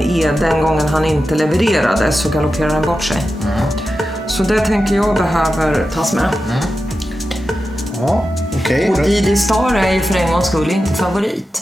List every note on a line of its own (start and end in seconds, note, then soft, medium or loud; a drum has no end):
0.00 0.30 B1 medium
0.00 3.41 E3 medium
0.00 5.29 B3 medium
0.00 0.63 D4 medium
0.00 4.88 F#4 medium
0.00 5.13 G#4 medium
0.00 0.39 D5 loud
0.07 0.20 B3 medium
0.21 0.30 G#3 loud
0.21 open hi-hat medium
0.21 shaker medium
0.37 0.67 E1 loud
0.37 0.45 B3 medium
0.37 0.82 C#5 loud
0.37 open hi-hat soft
0.37 shaker soft
0.50 0.65 D4 loud
0.50 kick loud
0.50 cross-stick loud
0.50 open hi-hat soft
0.50 shaker soft
0.66 1.31 B1 loud
0.66 0.78 E4 medium
0.66 shaker soft
0.79 0.88 G#3 loud
0.79 1.67 B4 loud
0.79 open hi-hat soft
0.79 shaker medium
0.87 open hi-hat medium
0.95 1.07 B3 medium
0.95 open hi-hat soft
0.95 shaker soft
1.08 1.23 D4 medium
1.08 kick loud
1.08 open hi-hat medium
1.08 shaker soft
1.24 1.36 E4 medium
1.24 shaker soft
1.38 1.53 G#3 medium
1.38 shaker medium
1.53 1.63 E2 medium
1.53 open hi-hat soft
1.53 shaker soft
1.67 1.76 G#3 loud
1.67 1.99 C#5 loud
1.67 kick loud
1.67 cross-stick loud
1.67 open hi-hat medium
1.67 shaker soft
1.83 1.90 B3 medium
1.83 shaker soft
1.96 2.33 B1 medium
1.96 2.11 D4 loud
1.96 3.13 D5 loud
1.96 cross-stick soft
1.96 open hi-hat soft
1.96 shaker medium
2.12 2.24 E4 medium
2.12 open hi-hat soft
2.12 shaker soft
2.25 2.34 G#3 medium
2.25 kick loud
2.25 open hi-hat medium
2.25 shaker soft
2.41 2.56 E2 loud
2.41 2.53 B3 medium
2.54 3.14 E1 medium
2.54 2.69 D4 medium
2.54 open hi-hat medium
2.54 shaker medium
2.70 2.82 E4 medium
2.70 open hi-hat soft
2.70 shaker soft
2.83 2.98 G#3 medium
2.83 kick loud
2.83 cross-stick loud
2.83 open hi-hat soft
2.83 shaker soft
2.99 3.11 B3 medium
2.99 shaker soft
3.12 3.34 B1 loud
3.12 3.21 G#3 loud
3.12 open hi-hat soft
3.12 shaker medium
3.20 open hi-hat medium
3.28 3.36 B3 medium
3.28 open hi-hat soft
3.28 shaker soft
3.41 3.79 B1 loud
3.41 8.08 B2 medium
3.41 3.56 D4 loud
3.41 3.88 D5 loud
3.41 kick loud
3.41 open hi-hat medium
3.41 shaker soft
3.57 3.70 F#4 medium
3.71 3.80 A3 loud
3.71 shaker medium
3.78 8.08 F#3 medium
3.86 3.96 B1 medium
3.86 3.99 B3 medium
3.86 4.31 E5 loud
3.86 open hi-hat soft
3.86 shaker soft
3.96 9.95 D4 medium
3.96 cross-stick loud
3.96 open hi-hat medium
3.96 shaker soft
4.00 4.15 D4 medium
4.00 kick loud
4.15 4.28 F#4 medium
4.15 shaker soft
4.29 4.96 F#1 medium
4.29 4.44 A3 medium
4.29 4.58 F#5 loud
4.29 shaker medium
4.44 4.57 B3 medium
4.44 open hi-hat soft
4.44 shaker soft
4.57 4.67 A3 loud
4.57 5.18 F#5 loud
4.57 kick loud
4.57 open hi-hat medium
4.57 shaker soft
4.73 4.81 B3 medium
4.87 5.02 D4 loud
4.87 open hi-hat medium
4.87 shaker medium
5.02 5.23 F#1 loud
5.02 5.15 F#4 medium
5.02 open hi-hat soft
5.02 shaker soft
5.16 5.25 A3 loud
5.16 5.74 E5 loud
5.16 kick loud
5.16 cross-stick loud
5.16 open hi-hat soft
5.16 shaker soft
5.32 5.97 F#1 loud
5.32 5.44 B3 medium
5.32 shaker soft
5.45 5.60 D4 medium
5.45 open hi-hat soft
5.45 shaker medium
5.53 open hi-hat medium
5.61 5.74 F#4 medium
5.61 open hi-hat soft
5.61 shaker soft
5.74 5.90 A3 medium
5.74 6.58 D5 medium
5.74 kick loud
5.74 open hi-hat soft
5.74 shaker soft
5.90 6.03 B3 medium
5.90 shaker soft
6.03 6.13 A3 loud
6.03 shaker medium
6.19 6.29 B1 medium
6.19 6.27 B3 medium
6.19 open hi-hat soft
6.19 shaker soft
6.32 6.48 D4 loud
6.32 kick loud
6.32 cross-stick loud
6.32 open hi-hat medium
6.32 shaker soft
6.48 6.61 F#4 medium
6.48 shaker soft
6.62 7.22 F#1 medium
6.62 6.71 A3 loud
6.62 cross-stick soft
6.62 open hi-hat soft
6.62 shaker medium
6.77 6.90 B3 medium
6.77 open hi-hat soft
6.77 shaker soft
6.91 7.06 D4 medium
6.91 kick loud
6.91 open hi-hat medium
6.91 shaker soft
7.07 7.19 F#4 medium
7.20 7.87 B1 medium
7.20 7.35 A3 medium
7.20 open hi-hat medium
7.20 shaker medium
7.36 7.48 B3 medium
7.36 open hi-hat soft
7.36 shaker soft
7.49 7.59 A3 loud
7.49 kick loud
7.49 cross-stick medium
7.49 open hi-hat soft
7.49 shaker soft
7.65 7.73 B3 medium
7.65 shaker soft
7.78 7.94 D4 medium
7.78 open hi-hat soft
7.78 shaker medium
7.86 open hi-hat medium
7.94 8.06 F#4 medium
7.94 open hi-hat soft
7.94 shaker soft
8.08 8.45 E2 loud
8.08 11.20 E3 medium
8.08 8.17 G#3 medium
8.08 8.35 E5 medium
8.08 kick loud
8.08 open hi-hat medium
8.08 shaker soft
8.23 8.35 B3 medium
8.23 high conga medium
8.37 8.52 D4 medium
8.37 8.68 E5 medium
8.37 shaker medium
8.52 8.62 E2 medium
8.52 8.65 E4 medium
8.52 open hi-hat soft
8.52 low conga medium
8.52 shaker soft
8.57 11.20 B3 medium
8.66 8.81 G#3 medium
8.66 9.25 F#5 loud
8.66 kick loud
8.66 cross-stick medium
8.66 open hi-hat soft
8.66 shaker soft
8.81 8.94 B3 medium
8.81 shaker soft
8.95 9.62 B1 loud
8.95 9.04 G#3 medium
8.95 shaker medium
9.11 9.19 B3 medium
9.11 open hi-hat soft
9.11 muted conga soft
9.11 shaker soft
9.24 9.39 D4 loud
9.24 9.82 G#5 loud
9.24 kick loud
9.24 open hi-hat medium
9.24 shaker soft
9.40 9.52 E4 medium
9.40 muted conga soft
9.49 11.20 F#4 loud
9.49 muted conga soft
9.53 9.62 G#3 loud
9.53 11.20 G#4 medium
9.53 open hi-hat medium
9.53 shaker medium
9.69 10.00 E1 loud
9.69 9.81 B3 medium
9.69 open hi-hat soft
9.69 shaker soft
9.82 10.13 G#5 loud
9.82 kick loud
9.82 cross-stick medium
9.82 open hi-hat soft
9.82 shaker soft
9.98 10.64 B1 loud
9.98 10.10 E4 medium
9.98 shaker soft
10.12 10.26 G#3 medium
10.12 10.40 E5 loud
10.12 open hi-hat soft
10.12 muted conga medium
10.12 shaker medium
10.19 open hi-hat medium
10.26 10.39 B3 medium
10.26 open hi-hat soft
10.26 muted conga medium
10.26 high conga medium
10.26 low conga medium
10.26 shaker soft
10.40 10.49 G#3 loud
10.40 11.20 E5 medium
10.40 kick loud
10.40 open hi-hat medium
10.40 shaker soft
10.56 10.64 B3 medium
10.56 high conga medium
10.56 shaker soft
10.69 10.85 D4 loud
10.69 shaker medium
10.85 10.95 E2 medium
10.85 10.97 E4 medium
10.85 open hi-hat soft
10.85 low conga medium
10.85 shaker soft
10.99 11.08 G#3 loud
10.99 kick loud
10.99 cross-stick medium
10.99 open hi-hat medium
10.99 shaker soft
11.14 11.20 B3 medium
11.14 shaker soft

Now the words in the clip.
är, den gången han inte levererade så galopperar den bort sig. Så det tänker jag behöver tas med. Ja. Okej. Och Didi Star är ju för en gångs skull inte favorit.